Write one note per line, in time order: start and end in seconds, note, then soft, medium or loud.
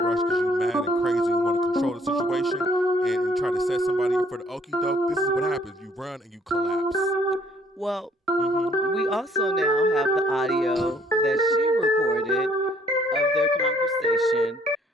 0.00 0.29 F4 medium
0.30 0.70 F#4 medium
0.74 0.80 D4 medium
0.87 1.78 F4 medium
1.75 1.89 C#4 medium
2.07 2.20 D4 medium
2.20 2.50 F4 medium
2.51 2.55 G4 medium
2.60 2.64 F4 medium
2.66 4.24 F#4 medium
4.73 5.13 F4 medium
5.17 5.57 G4 medium
6.51 6.91 F4 medium
6.95 7.35 G4 medium
8.28 8.68 F4 medium
8.73 9.13 G4 medium
9.36 9.62 G4 medium
9.62 10.02 A4 loud
10.05 10.46 G4 medium
10.49 10.90 F4 medium
11.11 11.38 A4 medium
11.39 11.79 A#4 medium
11.83 12.23 A4 medium
12.29 12.69 G4 medium
12.88 13.15 C5 medium
13.16 13.56 D5 loud
13.59 14.00 C5 medium
14.04 14.45 A#4 medium
14.66 14.75 D5 medium